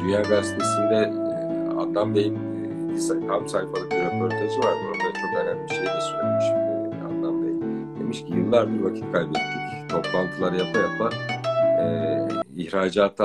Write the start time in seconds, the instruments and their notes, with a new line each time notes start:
Already playing: nylon-string guitar G2, mandolin B4
0.08 nylon-string guitar E3 B3 D4
0.24 mandolin D5
0.41 nylon-string guitar G3 C#4 E4
0.60 nylon-string guitar A2, mandolin E5
0.95 nylon-string guitar G3 C#4 E4
1.31 nylon-string guitar E3
1.49 nylon-string guitar G3 C#4 E4
2.01 nylon-string guitar A2 G3 C#4 E4
2.35 nylon-string guitar G3 C#4 E4
2.70 nylon-string guitar E3
2.88 nylon-string guitar G3 C#4 E4
3.21 nylon-string guitar C#4 F#4 A4
3.40 nylon-string guitar D3
3.75 mandolin D5
3.91 nylon-string guitar C#4 F#4 A4, mandolin F#5
4.11 nylon-string guitar A2
4.29 nylon-string guitar C#4 F#4 A4, mandolin A5
4.61 nylon-string guitar D4 E4 A#4, mandolin A#5
4.81 nylon-string guitar G3
4.94 mandolin C#6
5.00 mandolin A#5
5.15 mandolin A5
5.31 nylon-string guitar D4 E4 A#4
5.51 nylon-string guitar D3
5.70 nylon-string guitar D4 E4 A#4, mandolin G5
5.86 mandolin E5
6.21 nylon-string guitar A2 G3 C#4 E4
6.55 nylon-string guitar G3 C#4 E4
6.91 nylon-string guitar E3 G3 C#4 E4
7.09 nylon-string guitar G3 C#4 E4
7.61 nylon-string guitar D3 A3 C4 F#4
7.95 nylon-string guitar A3 C4 F#4
8.31 nylon-string guitar A2 A3 C4 F#4
8.66 nylon-string guitar A3 C4 F#4
9.01 nylon-string guitar D3 G3 B3 F#4
9.35 nylon-string guitar G3 B3 F#4, mandolin F#5
9.72 nylon-string guitar D3
9.89 nylon-string guitar G3 B3 F#4, mandolin E5
10.04 mandolin D5
10.41 nylon-string guitar E3 B3 D4 G4
10.59 mandolin D5
10.74 nylon-string guitar B3 D4 G4, mandolin C#5
11.11 nylon-string guitar B2, mandolin D5
11.29 nylon-string guitar B3 D4 G4, mandolin F#5
11.44 mandolin E5
11.61 nylon-string guitar G3 C#4 E4
11.81 nylon-string guitar A2
11.99 nylon-string guitar G3 C#4 E4
12.30 mandolin E5